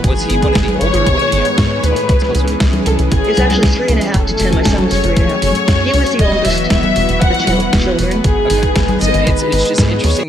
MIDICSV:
0, 0, Header, 1, 6, 480
1, 0, Start_track
1, 0, Tempo, 512821
1, 37, Time_signature, 4, 2, 24, 8
1, 9580, End_track
2, 0, Start_track
2, 0, Title_t, "Violin section"
2, 0, Program_c, 0, 48
2, 39, Note_on_c, 0, 68, 103
2, 720, Note_off_c, 0, 68, 0
2, 757, Note_on_c, 0, 73, 123
2, 1717, Note_off_c, 0, 73, 0
2, 1717, Note_on_c, 0, 71, 100
2, 2437, Note_off_c, 0, 71, 0
2, 2678, Note_on_c, 0, 69, 106
2, 2785, Note_off_c, 0, 69, 0
2, 2918, Note_on_c, 0, 68, 115
2, 3600, Note_off_c, 0, 68, 0
2, 3881, Note_on_c, 0, 69, 94
2, 4561, Note_off_c, 0, 69, 0
2, 4597, Note_on_c, 0, 73, 94
2, 4826, Note_off_c, 0, 73, 0
2, 4838, Note_on_c, 0, 73, 106
2, 5760, Note_off_c, 0, 73, 0
2, 5796, Note_on_c, 0, 75, 107
2, 6036, Note_off_c, 0, 75, 0
2, 6036, Note_on_c, 0, 76, 97
2, 6264, Note_off_c, 0, 76, 0
2, 6275, Note_on_c, 0, 76, 107
2, 6722, Note_off_c, 0, 76, 0
2, 6754, Note_on_c, 0, 78, 112
2, 7235, Note_off_c, 0, 78, 0
2, 7719, Note_on_c, 0, 68, 98
2, 8400, Note_off_c, 0, 68, 0
2, 8441, Note_on_c, 0, 75, 111
2, 8679, Note_off_c, 0, 75, 0
2, 8680, Note_on_c, 0, 71, 99
2, 9158, Note_off_c, 0, 71, 0
2, 9396, Note_on_c, 0, 73, 127
2, 9580, Note_off_c, 0, 73, 0
2, 9580, End_track
3, 0, Start_track
3, 0, Title_t, "Analog polysynth"
3, 0, Program_c, 1, 90
3, 276, Note_on_c, 1, 59, 88
3, 276, Note_on_c, 1, 63, 81
3, 276, Note_on_c, 1, 68, 80
3, 277, Note_on_c, 1, 71, 101
3, 727, Note_off_c, 1, 63, 0
3, 728, Note_off_c, 1, 59, 0
3, 728, Note_off_c, 1, 68, 0
3, 728, Note_off_c, 1, 71, 0
3, 756, Note_on_c, 1, 63, 70
3, 757, Note_on_c, 1, 59, 79
3, 757, Note_on_c, 1, 68, 72
3, 757, Note_on_c, 1, 71, 89
3, 1208, Note_off_c, 1, 59, 0
3, 1208, Note_off_c, 1, 63, 0
3, 1208, Note_off_c, 1, 68, 0
3, 1208, Note_off_c, 1, 71, 0
3, 1237, Note_on_c, 1, 59, 96
3, 1237, Note_on_c, 1, 63, 90
3, 1237, Note_on_c, 1, 68, 88
3, 1237, Note_on_c, 1, 71, 104
3, 1688, Note_off_c, 1, 59, 0
3, 1688, Note_off_c, 1, 63, 0
3, 1688, Note_off_c, 1, 68, 0
3, 1688, Note_off_c, 1, 71, 0
3, 1717, Note_on_c, 1, 63, 67
3, 1718, Note_on_c, 1, 59, 75
3, 1718, Note_on_c, 1, 68, 68
3, 1718, Note_on_c, 1, 71, 82
3, 1882, Note_off_c, 1, 59, 0
3, 1882, Note_off_c, 1, 63, 0
3, 1882, Note_off_c, 1, 68, 0
3, 1882, Note_off_c, 1, 71, 0
3, 2197, Note_on_c, 1, 61, 92
3, 2197, Note_on_c, 1, 64, 83
3, 2197, Note_on_c, 1, 68, 80
3, 2197, Note_on_c, 1, 71, 100
3, 2648, Note_off_c, 1, 61, 0
3, 2648, Note_off_c, 1, 64, 0
3, 2648, Note_off_c, 1, 68, 0
3, 2648, Note_off_c, 1, 71, 0
3, 2677, Note_on_c, 1, 61, 78
3, 2677, Note_on_c, 1, 64, 74
3, 2677, Note_on_c, 1, 68, 71
3, 2677, Note_on_c, 1, 71, 86
3, 3128, Note_off_c, 1, 61, 0
3, 3128, Note_off_c, 1, 64, 0
3, 3128, Note_off_c, 1, 68, 0
3, 3128, Note_off_c, 1, 71, 0
3, 3156, Note_on_c, 1, 64, 68
3, 3157, Note_on_c, 1, 61, 74
3, 3157, Note_on_c, 1, 68, 67
3, 3157, Note_on_c, 1, 71, 81
3, 3258, Note_off_c, 1, 61, 0
3, 3258, Note_off_c, 1, 64, 0
3, 3259, Note_off_c, 1, 68, 0
3, 3259, Note_off_c, 1, 71, 0
3, 3277, Note_on_c, 1, 61, 81
3, 3277, Note_on_c, 1, 64, 76
3, 3277, Note_on_c, 1, 68, 75
3, 3277, Note_on_c, 1, 71, 91
3, 3441, Note_off_c, 1, 64, 0
3, 3442, Note_off_c, 1, 61, 0
3, 3442, Note_off_c, 1, 68, 0
3, 3442, Note_off_c, 1, 71, 0
3, 3638, Note_on_c, 1, 61, 81
3, 3638, Note_on_c, 1, 64, 74
3, 3638, Note_on_c, 1, 68, 72
3, 3638, Note_on_c, 1, 71, 89
3, 3802, Note_off_c, 1, 61, 0
3, 3802, Note_off_c, 1, 64, 0
3, 3802, Note_off_c, 1, 68, 0
3, 3802, Note_off_c, 1, 71, 0
3, 4117, Note_on_c, 1, 57, 91
3, 4117, Note_on_c, 1, 61, 82
3, 4117, Note_on_c, 1, 66, 80
3, 4117, Note_on_c, 1, 80, 99
3, 4568, Note_off_c, 1, 57, 0
3, 4568, Note_off_c, 1, 61, 0
3, 4568, Note_off_c, 1, 66, 0
3, 4568, Note_off_c, 1, 80, 0
3, 4597, Note_on_c, 1, 57, 80
3, 4597, Note_on_c, 1, 61, 72
3, 4597, Note_on_c, 1, 66, 71
3, 4597, Note_on_c, 1, 68, 88
3, 5048, Note_off_c, 1, 57, 0
3, 5048, Note_off_c, 1, 61, 0
3, 5048, Note_off_c, 1, 66, 0
3, 5048, Note_off_c, 1, 68, 0
3, 5076, Note_on_c, 1, 57, 97
3, 5076, Note_on_c, 1, 61, 86
3, 5076, Note_on_c, 1, 66, 87
3, 5076, Note_on_c, 1, 68, 104
3, 5527, Note_off_c, 1, 66, 0
3, 5528, Note_off_c, 1, 57, 0
3, 5528, Note_off_c, 1, 61, 0
3, 5528, Note_off_c, 1, 68, 0
3, 5555, Note_on_c, 1, 66, 69
3, 5555, Note_on_c, 1, 68, 82
3, 5556, Note_on_c, 1, 57, 75
3, 5556, Note_on_c, 1, 61, 69
3, 5721, Note_off_c, 1, 57, 0
3, 5721, Note_off_c, 1, 61, 0
3, 5721, Note_off_c, 1, 66, 0
3, 5721, Note_off_c, 1, 68, 0
3, 6036, Note_on_c, 1, 59, 90
3, 6036, Note_on_c, 1, 66, 82
3, 6037, Note_on_c, 1, 64, 83
3, 6037, Note_on_c, 1, 71, 96
3, 6487, Note_off_c, 1, 59, 0
3, 6488, Note_off_c, 1, 64, 0
3, 6488, Note_off_c, 1, 66, 0
3, 6488, Note_off_c, 1, 71, 0
3, 6516, Note_on_c, 1, 64, 72
3, 6516, Note_on_c, 1, 71, 87
3, 6517, Note_on_c, 1, 59, 79
3, 6517, Note_on_c, 1, 66, 72
3, 6967, Note_off_c, 1, 71, 0
3, 6968, Note_off_c, 1, 59, 0
3, 6968, Note_off_c, 1, 64, 0
3, 6968, Note_off_c, 1, 66, 0
3, 6996, Note_on_c, 1, 59, 93
3, 6996, Note_on_c, 1, 66, 87
3, 6996, Note_on_c, 1, 71, 106
3, 6997, Note_on_c, 1, 64, 88
3, 7447, Note_off_c, 1, 59, 0
3, 7447, Note_off_c, 1, 66, 0
3, 7447, Note_off_c, 1, 71, 0
3, 7448, Note_off_c, 1, 64, 0
3, 7476, Note_on_c, 1, 59, 74
3, 7476, Note_on_c, 1, 64, 68
3, 7476, Note_on_c, 1, 66, 69
3, 7476, Note_on_c, 1, 71, 84
3, 7641, Note_off_c, 1, 59, 0
3, 7641, Note_off_c, 1, 64, 0
3, 7641, Note_off_c, 1, 66, 0
3, 7641, Note_off_c, 1, 71, 0
3, 7957, Note_on_c, 1, 59, 90
3, 7957, Note_on_c, 1, 63, 82
3, 7957, Note_on_c, 1, 68, 83
3, 7958, Note_on_c, 1, 71, 100
3, 8408, Note_off_c, 1, 59, 0
3, 8408, Note_off_c, 1, 63, 0
3, 8408, Note_off_c, 1, 68, 0
3, 8408, Note_off_c, 1, 71, 0
3, 8437, Note_on_c, 1, 59, 77
3, 8437, Note_on_c, 1, 63, 73
3, 8437, Note_on_c, 1, 68, 73
3, 8437, Note_on_c, 1, 71, 87
3, 8888, Note_off_c, 1, 59, 0
3, 8888, Note_off_c, 1, 63, 0
3, 8888, Note_off_c, 1, 68, 0
3, 8888, Note_off_c, 1, 71, 0
3, 8915, Note_on_c, 1, 59, 95
3, 8915, Note_on_c, 1, 68, 89
3, 8916, Note_on_c, 1, 63, 89
3, 8916, Note_on_c, 1, 71, 104
3, 9367, Note_off_c, 1, 59, 0
3, 9367, Note_off_c, 1, 63, 0
3, 9367, Note_off_c, 1, 68, 0
3, 9367, Note_off_c, 1, 71, 0
3, 9395, Note_on_c, 1, 59, 74
3, 9395, Note_on_c, 1, 68, 70
3, 9395, Note_on_c, 1, 71, 81
3, 9396, Note_on_c, 1, 63, 70
3, 9560, Note_off_c, 1, 59, 0
3, 9560, Note_off_c, 1, 68, 0
3, 9560, Note_off_c, 1, 71, 0
3, 9561, Note_off_c, 1, 63, 0
3, 9580, End_track
4, 0, Start_track
4, 0, Title_t, "Analog synth pad"
4, 0, Program_c, 2, 89
4, 0, Note_on_c, 2, 59, 76
4, 0, Note_on_c, 2, 71, 91
4, 37, Note_on_c, 2, 51, 84
4, 37, Note_on_c, 2, 56, 78
4, 37, Note_on_c, 2, 68, 77
4, 1920, Note_off_c, 2, 71, 0
4, 1937, Note_off_c, 2, 51, 0
4, 1957, Note_on_c, 2, 52, 84
4, 1957, Note_on_c, 2, 61, 77
4, 3839, Note_off_c, 2, 56, 0
4, 3839, Note_off_c, 2, 68, 0
4, 3840, Note_off_c, 2, 59, 0
4, 3857, Note_off_c, 2, 52, 0
4, 3876, Note_on_c, 2, 54, 85
4, 3876, Note_on_c, 2, 57, 77
4, 3876, Note_on_c, 2, 80, 76
4, 5759, Note_off_c, 2, 61, 0
4, 5777, Note_off_c, 2, 57, 0
4, 5777, Note_off_c, 2, 80, 0
4, 5797, Note_on_c, 2, 52, 83
4, 5797, Note_on_c, 2, 71, 96
4, 5798, Note_on_c, 2, 59, 75
4, 5798, Note_on_c, 2, 66, 77
4, 7679, Note_off_c, 2, 54, 0
4, 7697, Note_off_c, 2, 52, 0
4, 7698, Note_off_c, 2, 66, 0
4, 7716, Note_on_c, 2, 51, 84
4, 7716, Note_on_c, 2, 68, 78
4, 7717, Note_on_c, 2, 56, 77
4, 9580, Note_off_c, 2, 51, 0
4, 9580, Note_off_c, 2, 56, 0
4, 9580, Note_off_c, 2, 59, 0
4, 9580, Note_off_c, 2, 68, 0
4, 9580, Note_off_c, 2, 71, 0
4, 9580, End_track
5, 0, Start_track
5, 0, Title_t, "Analog synth bass"
5, 0, Program_c, 3, 38
5, 38, Note_on_c, 3, 32, 97
5, 239, Note_off_c, 3, 32, 0
5, 277, Note_on_c, 3, 32, 83
5, 479, Note_off_c, 3, 32, 0
5, 518, Note_on_c, 3, 32, 104
5, 719, Note_off_c, 3, 32, 0
5, 756, Note_on_c, 3, 32, 94
5, 857, Note_off_c, 3, 32, 0
5, 876, Note_on_c, 3, 32, 104
5, 977, Note_off_c, 3, 32, 0
5, 997, Note_on_c, 3, 32, 81
5, 1098, Note_off_c, 3, 32, 0
5, 1237, Note_on_c, 3, 32, 103
5, 1338, Note_off_c, 3, 32, 0
5, 1477, Note_on_c, 3, 44, 98
5, 1679, Note_off_c, 3, 44, 0
5, 1716, Note_on_c, 3, 39, 96
5, 1817, Note_off_c, 3, 39, 0
5, 1957, Note_on_c, 3, 37, 100
5, 2159, Note_off_c, 3, 37, 0
5, 2196, Note_on_c, 3, 37, 95
5, 2398, Note_off_c, 3, 37, 0
5, 2437, Note_on_c, 3, 37, 106
5, 2639, Note_off_c, 3, 37, 0
5, 2678, Note_on_c, 3, 37, 98
5, 2778, Note_off_c, 3, 37, 0
5, 2798, Note_on_c, 3, 37, 97
5, 2898, Note_off_c, 3, 37, 0
5, 2918, Note_on_c, 3, 32, 98
5, 3018, Note_off_c, 3, 32, 0
5, 3157, Note_on_c, 3, 37, 98
5, 3359, Note_off_c, 3, 37, 0
5, 3397, Note_on_c, 3, 37, 88
5, 3498, Note_off_c, 3, 37, 0
5, 3637, Note_on_c, 3, 37, 103
5, 3738, Note_off_c, 3, 37, 0
5, 3876, Note_on_c, 3, 30, 97
5, 4078, Note_off_c, 3, 30, 0
5, 4116, Note_on_c, 3, 30, 86
5, 4318, Note_off_c, 3, 30, 0
5, 4356, Note_on_c, 3, 30, 101
5, 4558, Note_off_c, 3, 30, 0
5, 4597, Note_on_c, 3, 30, 92
5, 4697, Note_off_c, 3, 30, 0
5, 4716, Note_on_c, 3, 30, 106
5, 4817, Note_off_c, 3, 30, 0
5, 4836, Note_on_c, 3, 30, 78
5, 4937, Note_off_c, 3, 30, 0
5, 5076, Note_on_c, 3, 30, 104
5, 5177, Note_off_c, 3, 30, 0
5, 5316, Note_on_c, 3, 42, 102
5, 5518, Note_off_c, 3, 42, 0
5, 5556, Note_on_c, 3, 37, 96
5, 5657, Note_off_c, 3, 37, 0
5, 5796, Note_on_c, 3, 28, 102
5, 5998, Note_off_c, 3, 28, 0
5, 6035, Note_on_c, 3, 28, 92
5, 6238, Note_off_c, 3, 28, 0
5, 6276, Note_on_c, 3, 28, 107
5, 6478, Note_off_c, 3, 28, 0
5, 6515, Note_on_c, 3, 28, 100
5, 6616, Note_off_c, 3, 28, 0
5, 6634, Note_on_c, 3, 28, 96
5, 6736, Note_off_c, 3, 28, 0
5, 6756, Note_on_c, 3, 28, 90
5, 6857, Note_off_c, 3, 28, 0
5, 6994, Note_on_c, 3, 28, 96
5, 7197, Note_off_c, 3, 28, 0
5, 7236, Note_on_c, 3, 28, 103
5, 7438, Note_off_c, 3, 28, 0
5, 7475, Note_on_c, 3, 28, 99
5, 7678, Note_off_c, 3, 28, 0
5, 7717, Note_on_c, 3, 32, 97
5, 7918, Note_off_c, 3, 32, 0
5, 7956, Note_on_c, 3, 32, 84
5, 8158, Note_off_c, 3, 32, 0
5, 8197, Note_on_c, 3, 32, 104
5, 8398, Note_off_c, 3, 32, 0
5, 8437, Note_on_c, 3, 32, 92
5, 8537, Note_off_c, 3, 32, 0
5, 8556, Note_on_c, 3, 32, 105
5, 8657, Note_off_c, 3, 32, 0
5, 8676, Note_on_c, 3, 32, 82
5, 8777, Note_off_c, 3, 32, 0
5, 8915, Note_on_c, 3, 32, 104
5, 9017, Note_off_c, 3, 32, 0
5, 9157, Note_on_c, 3, 44, 99
5, 9358, Note_off_c, 3, 44, 0
5, 9396, Note_on_c, 3, 39, 94
5, 9497, Note_off_c, 3, 39, 0
5, 9580, End_track
6, 0, Start_track
6, 0, Title_t, "Drums"
6, 38, Note_on_c, 9, 36, 122
6, 38, Note_on_c, 9, 42, 82
6, 132, Note_off_c, 9, 36, 0
6, 132, Note_off_c, 9, 42, 0
6, 278, Note_on_c, 9, 42, 80
6, 372, Note_off_c, 9, 42, 0
6, 397, Note_on_c, 9, 36, 65
6, 398, Note_on_c, 9, 42, 51
6, 491, Note_off_c, 9, 36, 0
6, 492, Note_off_c, 9, 42, 0
6, 518, Note_on_c, 9, 36, 119
6, 519, Note_on_c, 9, 38, 127
6, 519, Note_on_c, 9, 42, 82
6, 611, Note_off_c, 9, 36, 0
6, 613, Note_off_c, 9, 38, 0
6, 613, Note_off_c, 9, 42, 0
6, 638, Note_on_c, 9, 42, 37
6, 638, Note_on_c, 9, 63, 75
6, 731, Note_off_c, 9, 42, 0
6, 731, Note_off_c, 9, 63, 0
6, 757, Note_on_c, 9, 42, 79
6, 851, Note_off_c, 9, 42, 0
6, 878, Note_on_c, 9, 42, 52
6, 972, Note_off_c, 9, 42, 0
6, 997, Note_on_c, 9, 36, 118
6, 997, Note_on_c, 9, 42, 79
6, 1091, Note_off_c, 9, 36, 0
6, 1091, Note_off_c, 9, 42, 0
6, 1118, Note_on_c, 9, 42, 38
6, 1212, Note_off_c, 9, 42, 0
6, 1238, Note_on_c, 9, 42, 83
6, 1332, Note_off_c, 9, 42, 0
6, 1357, Note_on_c, 9, 42, 55
6, 1451, Note_off_c, 9, 42, 0
6, 1477, Note_on_c, 9, 36, 118
6, 1478, Note_on_c, 9, 38, 119
6, 1478, Note_on_c, 9, 42, 78
6, 1571, Note_off_c, 9, 36, 0
6, 1572, Note_off_c, 9, 38, 0
6, 1572, Note_off_c, 9, 42, 0
6, 1718, Note_on_c, 9, 42, 80
6, 1812, Note_off_c, 9, 42, 0
6, 1837, Note_on_c, 9, 42, 54
6, 1931, Note_off_c, 9, 42, 0
6, 1956, Note_on_c, 9, 42, 80
6, 1957, Note_on_c, 9, 36, 118
6, 2050, Note_off_c, 9, 42, 0
6, 2051, Note_off_c, 9, 36, 0
6, 2076, Note_on_c, 9, 38, 38
6, 2170, Note_off_c, 9, 38, 0
6, 2196, Note_on_c, 9, 42, 76
6, 2290, Note_off_c, 9, 42, 0
6, 2317, Note_on_c, 9, 42, 52
6, 2411, Note_off_c, 9, 42, 0
6, 2436, Note_on_c, 9, 38, 124
6, 2436, Note_on_c, 9, 42, 80
6, 2437, Note_on_c, 9, 36, 115
6, 2529, Note_off_c, 9, 38, 0
6, 2529, Note_off_c, 9, 42, 0
6, 2531, Note_off_c, 9, 36, 0
6, 2556, Note_on_c, 9, 42, 36
6, 2556, Note_on_c, 9, 63, 77
6, 2650, Note_off_c, 9, 42, 0
6, 2650, Note_off_c, 9, 63, 0
6, 2677, Note_on_c, 9, 42, 79
6, 2771, Note_off_c, 9, 42, 0
6, 2797, Note_on_c, 9, 42, 52
6, 2890, Note_off_c, 9, 42, 0
6, 2916, Note_on_c, 9, 42, 77
6, 2917, Note_on_c, 9, 36, 121
6, 3010, Note_off_c, 9, 42, 0
6, 3011, Note_off_c, 9, 36, 0
6, 3037, Note_on_c, 9, 42, 36
6, 3130, Note_off_c, 9, 42, 0
6, 3156, Note_on_c, 9, 42, 81
6, 3156, Note_on_c, 9, 63, 84
6, 3249, Note_off_c, 9, 42, 0
6, 3249, Note_off_c, 9, 63, 0
6, 3276, Note_on_c, 9, 42, 52
6, 3276, Note_on_c, 9, 63, 63
6, 3369, Note_off_c, 9, 42, 0
6, 3369, Note_off_c, 9, 63, 0
6, 3396, Note_on_c, 9, 38, 116
6, 3396, Note_on_c, 9, 42, 75
6, 3397, Note_on_c, 9, 36, 118
6, 3489, Note_off_c, 9, 38, 0
6, 3489, Note_off_c, 9, 42, 0
6, 3491, Note_off_c, 9, 36, 0
6, 3635, Note_on_c, 9, 42, 76
6, 3728, Note_off_c, 9, 42, 0
6, 3756, Note_on_c, 9, 42, 53
6, 3849, Note_off_c, 9, 42, 0
6, 3876, Note_on_c, 9, 42, 75
6, 3877, Note_on_c, 9, 36, 115
6, 3969, Note_off_c, 9, 42, 0
6, 3970, Note_off_c, 9, 36, 0
6, 4115, Note_on_c, 9, 46, 102
6, 4209, Note_off_c, 9, 46, 0
6, 4236, Note_on_c, 9, 42, 49
6, 4237, Note_on_c, 9, 36, 60
6, 4330, Note_off_c, 9, 36, 0
6, 4330, Note_off_c, 9, 42, 0
6, 4356, Note_on_c, 9, 38, 122
6, 4356, Note_on_c, 9, 42, 77
6, 4357, Note_on_c, 9, 36, 115
6, 4450, Note_off_c, 9, 36, 0
6, 4450, Note_off_c, 9, 38, 0
6, 4450, Note_off_c, 9, 42, 0
6, 4477, Note_on_c, 9, 42, 34
6, 4477, Note_on_c, 9, 63, 79
6, 4570, Note_off_c, 9, 42, 0
6, 4570, Note_off_c, 9, 63, 0
6, 4595, Note_on_c, 9, 46, 86
6, 4689, Note_off_c, 9, 46, 0
6, 4715, Note_on_c, 9, 42, 52
6, 4808, Note_off_c, 9, 42, 0
6, 4835, Note_on_c, 9, 42, 75
6, 4836, Note_on_c, 9, 36, 113
6, 4928, Note_off_c, 9, 42, 0
6, 4930, Note_off_c, 9, 36, 0
6, 4956, Note_on_c, 9, 42, 35
6, 5049, Note_off_c, 9, 42, 0
6, 5075, Note_on_c, 9, 46, 101
6, 5169, Note_off_c, 9, 46, 0
6, 5196, Note_on_c, 9, 42, 51
6, 5290, Note_off_c, 9, 42, 0
6, 5316, Note_on_c, 9, 36, 114
6, 5316, Note_on_c, 9, 38, 113
6, 5316, Note_on_c, 9, 42, 73
6, 5409, Note_off_c, 9, 36, 0
6, 5409, Note_off_c, 9, 38, 0
6, 5409, Note_off_c, 9, 42, 0
6, 5556, Note_on_c, 9, 46, 86
6, 5650, Note_off_c, 9, 46, 0
6, 5676, Note_on_c, 9, 42, 51
6, 5770, Note_off_c, 9, 42, 0
6, 5795, Note_on_c, 9, 42, 76
6, 5796, Note_on_c, 9, 36, 114
6, 5888, Note_off_c, 9, 42, 0
6, 5889, Note_off_c, 9, 36, 0
6, 5916, Note_on_c, 9, 38, 35
6, 6009, Note_off_c, 9, 38, 0
6, 6035, Note_on_c, 9, 46, 101
6, 6129, Note_off_c, 9, 46, 0
6, 6155, Note_on_c, 9, 42, 50
6, 6249, Note_off_c, 9, 42, 0
6, 6274, Note_on_c, 9, 38, 116
6, 6274, Note_on_c, 9, 42, 78
6, 6276, Note_on_c, 9, 36, 109
6, 6368, Note_off_c, 9, 38, 0
6, 6368, Note_off_c, 9, 42, 0
6, 6369, Note_off_c, 9, 36, 0
6, 6395, Note_on_c, 9, 42, 35
6, 6395, Note_on_c, 9, 63, 82
6, 6489, Note_off_c, 9, 42, 0
6, 6489, Note_off_c, 9, 63, 0
6, 6514, Note_on_c, 9, 46, 93
6, 6607, Note_off_c, 9, 46, 0
6, 6634, Note_on_c, 9, 42, 52
6, 6728, Note_off_c, 9, 42, 0
6, 6754, Note_on_c, 9, 42, 74
6, 6756, Note_on_c, 9, 36, 111
6, 6847, Note_off_c, 9, 42, 0
6, 6849, Note_off_c, 9, 36, 0
6, 6875, Note_on_c, 9, 42, 35
6, 6968, Note_off_c, 9, 42, 0
6, 6994, Note_on_c, 9, 46, 105
6, 6994, Note_on_c, 9, 63, 83
6, 7088, Note_off_c, 9, 46, 0
6, 7088, Note_off_c, 9, 63, 0
6, 7113, Note_on_c, 9, 42, 51
6, 7207, Note_off_c, 9, 42, 0
6, 7234, Note_on_c, 9, 38, 112
6, 7234, Note_on_c, 9, 42, 74
6, 7236, Note_on_c, 9, 36, 113
6, 7328, Note_off_c, 9, 38, 0
6, 7328, Note_off_c, 9, 42, 0
6, 7330, Note_off_c, 9, 36, 0
6, 7475, Note_on_c, 9, 46, 89
6, 7569, Note_off_c, 9, 46, 0
6, 7594, Note_on_c, 9, 42, 51
6, 7688, Note_off_c, 9, 42, 0
6, 7715, Note_on_c, 9, 42, 79
6, 7716, Note_on_c, 9, 36, 113
6, 7809, Note_off_c, 9, 42, 0
6, 7810, Note_off_c, 9, 36, 0
6, 7955, Note_on_c, 9, 46, 109
6, 8049, Note_off_c, 9, 46, 0
6, 8075, Note_on_c, 9, 42, 51
6, 8076, Note_on_c, 9, 36, 58
6, 8169, Note_off_c, 9, 42, 0
6, 8170, Note_off_c, 9, 36, 0
6, 8195, Note_on_c, 9, 38, 115
6, 8195, Note_on_c, 9, 42, 78
6, 8196, Note_on_c, 9, 36, 112
6, 8289, Note_off_c, 9, 38, 0
6, 8289, Note_off_c, 9, 42, 0
6, 8290, Note_off_c, 9, 36, 0
6, 8316, Note_on_c, 9, 42, 35
6, 8316, Note_on_c, 9, 63, 78
6, 8410, Note_off_c, 9, 42, 0
6, 8410, Note_off_c, 9, 63, 0
6, 8436, Note_on_c, 9, 46, 95
6, 8529, Note_off_c, 9, 46, 0
6, 8556, Note_on_c, 9, 42, 52
6, 8649, Note_off_c, 9, 42, 0
6, 8675, Note_on_c, 9, 42, 76
6, 8676, Note_on_c, 9, 36, 111
6, 8769, Note_off_c, 9, 42, 0
6, 8770, Note_off_c, 9, 36, 0
6, 8795, Note_on_c, 9, 42, 36
6, 8889, Note_off_c, 9, 42, 0
6, 8914, Note_on_c, 9, 46, 112
6, 9008, Note_off_c, 9, 46, 0
6, 9036, Note_on_c, 9, 42, 52
6, 9129, Note_off_c, 9, 42, 0
6, 9155, Note_on_c, 9, 38, 108
6, 9155, Note_on_c, 9, 42, 74
6, 9156, Note_on_c, 9, 36, 109
6, 9248, Note_off_c, 9, 38, 0
6, 9248, Note_off_c, 9, 42, 0
6, 9250, Note_off_c, 9, 36, 0
6, 9395, Note_on_c, 9, 46, 93
6, 9489, Note_off_c, 9, 46, 0
6, 9515, Note_on_c, 9, 42, 52
6, 9580, Note_off_c, 9, 42, 0
6, 9580, End_track
0, 0, End_of_file